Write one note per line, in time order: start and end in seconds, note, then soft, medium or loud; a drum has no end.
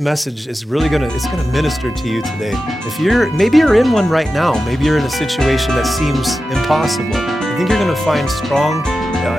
0.79 1.03 C2 medium
0.79 2.24 C3 medium
0.79 1.08 G4 medium
0.79 kick medium
0.79 snare medium
0.79 low agogo medium
0.79 maracas medium
1.09 1.32 C2 medium
1.09 3.39 G3 soft
1.09 1.24 B4 medium
1.09 maracas medium
1.23 1.52 C5 medium
1.23 snare medium
1.23 low agogo medium
1.38 1.84 C2 medium
1.38 1.95 C4 soft
1.38 kick medium
1.38 maracas medium
1.53 1.66 C5 medium
1.53 snare medium
1.66 3.11 E4 soft
1.66 1.81 E5 medium
1.66 snare medium
1.66 low agogo medium
1.82 2.09 C5 medium
1.95 2.19 C3 medium
1.95 3.08 C4 medium
1.95 kick medium
1.95 maracas medium
2.11 2.23 C5 medium
2.23 2.94 G2 medium
2.23 3.07 E3 medium
2.23 2.52 A4 medium
2.23 snare medium
2.23 low agogo medium
2.23 maracas medium
2.39 maracas soft
2.52 2.81 B2 medium
2.52 2.67 G4 medium
2.52 kick medium
2.52 snare medium
2.52 maracas medium
2.67 2.81 A4 medium
2.67 snare medium
2.67 low agogo medium
2.81 3.10 A2 medium
2.81 3.09 C5 medium
2.81 maracas medium
2.97 snare soft
2.97 maracas soft
3.09 3.34 G1 medium
3.09 3.25 B4 medium
3.09 muted clean electric guitar stroke medium
3.09 kick medium
3.09 snare medium
3.09 low agogo medium
3.09 maracas medium
3.27 3.54 B4 medium
3.39 3.62 G1 medium
3.39 5.37 B3 soft
3.39 maracas medium
3.54 3.68 B4 medium
3.54 snare medium
3.54 low agogo medium
3.67 4.14 G1 medium
3.67 4.24 D4 soft
3.67 3.82 G4 medium
3.67 kick medium
3.67 maracas medium
3.83 4.11 B4 medium
3.83 snare medium
3.96 5.37 A4 medium
3.96 low agogo medium
3.96 maracas medium
4.25 4.48 G2 medium
4.25 5.37 D4 medium
4.25 4.53 G4 medium
4.25 kick medium
4.25 maracas medium
4.41 snare soft
4.53 5.24 D2 medium
4.53 5.40 D3 medium
4.53 4.69 B4 medium
4.53 snare medium
4.53 low agogo medium
4.53 maracas medium
4.69 muted clean electric guitar stroke medium
4.69 snare soft
4.69 maracas soft
4.82 5.11 A2 medium
4.82 5.09 B4 medium
4.82 kick medium
4.82 snare medium
4.82 maracas medium
4.96 snare medium
4.96 low agogo medium
5.11 5.40 B2 medium
5.11 5.25 B4 medium
5.11 5.39 B4 medium
5.11 5.39 G5 medium
5.11 maracas medium
5.28 maracas soft
5.38 6.33 C2 medium
5.38 5.69 C3 medium
5.38 5.68 E3 medium
5.38 5.97 B3 medium
5.38 5.67 G4 medium
5.38 5.67 E5 medium
5.38 5.68 E5 medium
5.38 kick medium
5.38 snare medium
5.38 crash medium
5.38 low agogo medium
5.38 maracas loud
5.43 6.26 C4 medium
5.43 6.56 E4 medium
5.55 snare soft
5.69 6.52 E3 medium
5.69 6.51 G4 medium
5.69 5.96 D5 medium
5.69 6.51 E5 medium
5.69 snare soft
5.69 low conga medium
5.69 maracas medium
5.82 snare medium
5.82 low agogo medium
5.97 6.52 B3 medium
5.97 6.25 C5 medium
5.97 kick medium
5.97 maracas medium
6.14 snare medium
6.25 6.52 C4 medium
6.25 6.41 A4 medium
6.25 snare medium
6.25 low conga medium
6.25 low agogo medium
6.42 6.54 B4 medium
6.55 6.78 G1 medium
6.55 7.67 G2 medium
6.55 7.09 F4 medium
6.55 7.67 F4 medium
6.55 6.70 B4 medium
6.55 7.13 D5 medium
6.55 kick medium
6.55 snare soft
6.55 maracas medium
6.70 6.83 A4 medium
6.70 snare soft
6.70 high conga medium
6.83 7.53 G2 medium
6.83 7.69 D3 medium
6.83 6.98 B4 medium
6.83 snare medium
6.83 low agogo medium
6.83 maracas medium
6.98 7.26 A4 medium
6.98 high conga medium
7.13 7.67 B3 medium
7.13 7.40 F4 medium
7.13 7.40 D5 medium
7.13 kick medium
7.13 snare medium
7.13 maracas medium
7.27 7.55 B4 medium
7.27 snare medium
7.27 low agogo medium
7.41 7.68 D4 medium
7.41 7.67 D4 medium
7.41 7.68 B4 medium
7.41 low conga medium
7.41 maracas medium
7.56 7.69 A4 medium
7.69 8.63 G1 medium
7.69 8.82 G2 medium
7.69 8.85 E4 medium
7.69 8.81 E4 medium
7.69 7.97 B4 medium
7.69 8.81 C5 medium
7.69 kick medium
7.69 snare medium
7.69 low agogo medium
7.69 maracas loud
7.98 8.82 E3 medium
7.98 8.12 C5 medium
7.98 low conga medium
7.98 maracas medium
8.13 8.26 B4 medium
8.13 snare medium
8.13 low agogo medium
8.26 8.85 G3 medium
8.26 8.41 D5 medium
8.26 kick medium
8.26 maracas medium
8.42 8.55 E5 medium
8.42 snare medium
8.56 8.82 C4 medium
8.56 8.70 B4 medium
8.56 low conga medium
8.56 low agogo medium
8.56 maracas medium
8.71 8.84 D5 medium
8.84 9.08 F1 medium
8.84 9.37 F2 medium
8.84 9.37 C4 medium
8.84 9.37 F4 medium
8.84 9.37 A4 medium
8.84 9.12 C5 medium
8.84 kick medium
8.84 maracas loud
9.00 snare soft
9.00 high conga medium
9.13 9.37 F2 medium
9.13 9.37 F3 medium
9.13 9.37 A4 medium
9.13 snare medium
9.13 low agogo medium
9.13 maracas medium
9.30 high conga medium